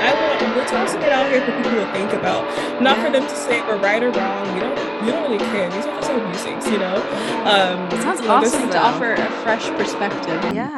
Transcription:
0.00 0.53 A1 medium
0.08 0.39 E4 medium
0.08 0.39 A4 medium
0.08 0.41 C#5 medium
0.08 kick medium
0.08 ride medium
0.39 0.99 C#4 medium
0.39 1.00 E4 medium
0.39 1.00 A4 medium
0.39 1.01 C#5 medium
0.39 snare loud
0.39 ride loud
0.56 snare soft
0.70 0.84 F#1 medium
0.70 snare medium
0.85 0.99 E1 medium
0.85 floor tom loud
1.01 1.78 E1 loud
1.01 2.25 E3 medium
1.01 1.63 B3 medium
1.01 1.64 D4 medium
1.01 1.64 G#4 medium
1.01 1.66 D5 medium
1.01 kick loud
1.01 crash medium
1.33 closed hi-hat medium
1.63 2.25 B3 medium
1.63 2.26 D4 medium
1.63 2.26 G#4 medium
1.63 2.27 D5 medium
1.63 snare loud
1.63 closed hi-hat medium
1.80 snare soft
1.94 2.97 B1 medium
1.94 kick medium
1.94 closed hi-hat medium
2.10 kick medium
2.26 3.51 E3 medium
2.26 3.51 B3 medium
2.26 3.22 D4 medium
2.26 3.20 G#4 medium
2.26 3.19 D5 loud
2.26 kick medium
2.26 closed hi-hat medium
2.57 kick medium
2.57 closed hi-hat medium
2.88 snare loud
2.88 closed hi-hat medium
3.20 3.46 E1 medium
3.20 3.52 D4 medium
3.20 3.52 G#4 medium
3.20 3.53 D5 medium
3.20 closed hi-hat medium
3.51 4.28 E1 loud
3.51 4.76 E3 medium
3.51 4.13 B3 medium
3.51 4.14 D4 medium
3.51 4.15 G#4 loud
3.51 4.16 D5 loud
3.51 kick loud
3.51 closed hi-hat medium
3.83 closed hi-hat medium
4.13 4.76 B3 medium
4.13 4.77 D4 medium
4.13 4.78 G#4 medium
4.13 4.78 D5 medium
4.13 snare medium
4.13 closed hi-hat medium
4.45 5.48 B1 medium
4.45 kick medium
4.45 closed hi-hat medium
4.61 kick medium
4.76 6.02 E3 medium
4.76 6.01 B3 medium
4.76 5.73 D4 medium
4.76 5.71 G#4 medium
4.76 5.70 D5 medium
4.76 kick medium
4.76 closed hi-hat medium
5.08 kick medium
5.08 closed hi-hat medium
5.39 snare loud
5.39 closed hi-hat medium
5.70 5.97 E1 medium
5.70 6.02 D4 medium
5.70 6.01 G#4 medium
5.70 6.01 D5 medium
5.70 closed hi-hat medium
6.02 6.79 F#1 loud
6.02 7.27 F#3 medium
6.02 6.64 C#4 medium
6.02 6.65 E4 medium
6.02 6.66 A#4 loud
6.02 6.67 C#5 loud
6.02 kick loud
6.02 closed hi-hat medium
6.33 closed hi-hat medium
6.64 7.28 C#4 medium
6.64 7.29 E4 medium
6.64 7.29 A#4 medium
6.64 7.29 C#5 medium
6.64 snare loud
6.64 closed hi-hat medium
6.81 snare soft
6.96 7.99 C#2 medium
6.96 kick medium
6.96 closed hi-hat medium
7.12 kick medium
7.27 8.52 F#3 loud
7.27 8.52 C#4 loud
7.27 8.25 E4 medium
7.27 8.23 A#4 medium
7.27 8.21 C#5 loud
7.27 kick medium
7.27 closed hi-hat medium
7.59 kick medium
7.59 closed hi-hat medium
7.90 snare loud
7.90 closed hi-hat medium
8.22 8.48 F#1 medium
8.22 8.54 E4 medium
8.22 8.54 A#4 medium
8.22 8.54 C#5 medium
8.22 closed hi-hat medium
8.53 9.30 F#1 loud
8.53 9.48 F#3 medium
8.53 9.15 C#4 medium
8.53 9.17 E4 medium
8.53 9.17 A#4 medium
8.53 9.18 C#5 loud
8.53 kick loud
8.53 closed hi-hat medium
8.84 closed hi-hat medium
9.16 9.79 C#4 medium
9.16 9.80 E4 medium
9.16 9.80 A#4 medium
9.16 9.81 C#5 medium
9.16 snare medium
9.16 closed hi-hat medium
9.48 10.51 C#2 medium
9.48 kick medium
9.48 closed hi-hat medium
9.63 kick medium
9.79 10.51 F#3 medium
9.79 10.51 C#4 medium
9.79 10.51 E4 medium
9.79 10.51 A#4 medium
9.79 10.51 C#5 medium
9.79 kick medium
9.79 closed hi-hat medium
10.10 kick medium
10.10 closed hi-hat medium
10.27 snare soft
10.42 snare loud
10.42 closed hi-hat medium

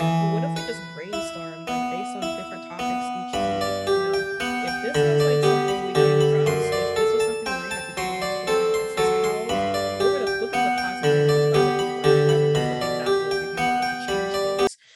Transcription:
0.00 0.55 E3 soft
0.56 1.16 B4 soft
1.13 1.72 E4 soft
1.67 2.27 B3 soft
2.22 2.81 E4 soft
2.79 3.34 B3 soft
3.33 3.86 G2 medium
3.33 3.62 B5 medium
3.61 3.89 D5 soft
3.87 4.15 G4 soft
4.14 4.41 G5 medium
4.40 4.95 B3 soft
4.40 4.66 F#5 soft
4.68 4.94 G5 soft
4.95 5.47 D3 soft
4.95 5.20 B5 soft
5.20 5.46 D5 soft
5.43 5.97 B3 soft
5.43 5.70 G4 soft
5.68 5.96 B5 soft
5.95 6.46 D3 soft
5.95 6.22 G4 soft
6.21 6.46 B5 soft
6.46 6.95 F#2 medium
6.46 6.73 C6 medium
6.72 6.98 D5 soft
6.96 7.22 A4 soft
7.20 7.47 A5 soft
7.46 8.00 C4 soft
7.46 7.72 G5 soft
7.71 7.98 A5 soft
7.97 8.50 F#3 soft
7.97 8.24 C6 soft
8.22 8.49 D5 soft
8.47 9.01 C4 soft
8.47 8.74 A4 soft
8.74 9.00 C6 soft
8.97 9.49 F#3 soft
8.97 9.25 A4 soft
9.24 9.50 C6 soft
9.49 9.99 G2 medium
9.49 9.76 B5 medium
9.74 10.02 D5 soft
10.00 10.27 G4 soft
10.27 10.53 G5 soft
10.53 11.06 B3 soft
10.53 10.78 F#5 soft
10.78 11.04 G5 soft
11.03 11.56 D3 soft
11.03 11.30 B5 soft
11.29 11.55 D5 soft
11.54 12.07 B3 soft
11.54 11.80 G4 soft
11.79 12.05 B5 soft
12.04 12.55 D3 soft
12.04 12.31 G4 soft
12.29 12.54 B5 medium
12.55 13.04 B2 medium
12.55 12.82 B5 medium
12.81 13.07 D5 soft
13.06 13.32 G4 soft
13.31 13.58 G5 medium
13.58 14.10 B3 soft
13.58 13.82 F#5 soft
13.82 14.09 G5 soft
14.08 14.62 G3 soft
14.08 14.34 B5 soft
14.34 14.60 D5 soft
14.59 14.67 B3 soft
14.59 14.67 G4 soft

